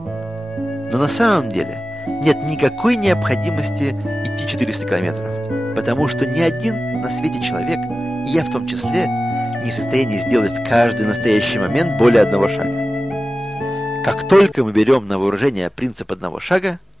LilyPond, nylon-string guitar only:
\new Staff \with { instrumentName = "Nylon-string guitar" } { \time 3/4 \key a \major \tempo 4 = 62 a,8 cis'8 <cis' e'>8 cis'8 <cis' e'>8 cis'8 | gis,8 d'8 <d' e'>8 d'8 a,8 cis'8 | b,8 b8 <b d'>8 b8 <b d'>8 b8 | ais,8 cis'8 <cis' e'>8 cis'8 b,8 b8 |
cis8 a8 <a cis'>8 a8 <a cis'>8 a8 | }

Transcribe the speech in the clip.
Но на самом деле нет никакой необходимости идти 400 километров, потому что ни один на свете человек, и я в том числе, не в состоянии сделать в каждый настоящий момент более одного шага. Как только мы берем на вооружение принцип одного шага,